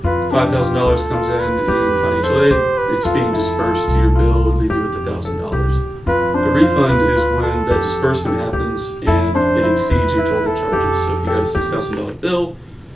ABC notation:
X:1
M:11/8
L:1/8
Q:1/4=109
K:Gmix
V:1 name="Flugelhorn"
B G2 A2 B3 c c B | A6 z4 z | B c2 B2 A3 G z2 | A c2 B2 A3 G z2 |]
V:2 name="Felt piano"
F D F2 F2 G2 A G2 | F E F2 F2 G2 A G2 | F D F2 F2 G2 A G2 | E D E2 E2 G2 A G2 |]
V:3 name="Upright bass" clef=bass
F,,3 D,,3 F,,3 D,, z | F,,3 C,,3 F,,3 C,, z | F,,3 D,,3 F,,3 D,, z | F,,3 E,,3 F,,3 E,, z |]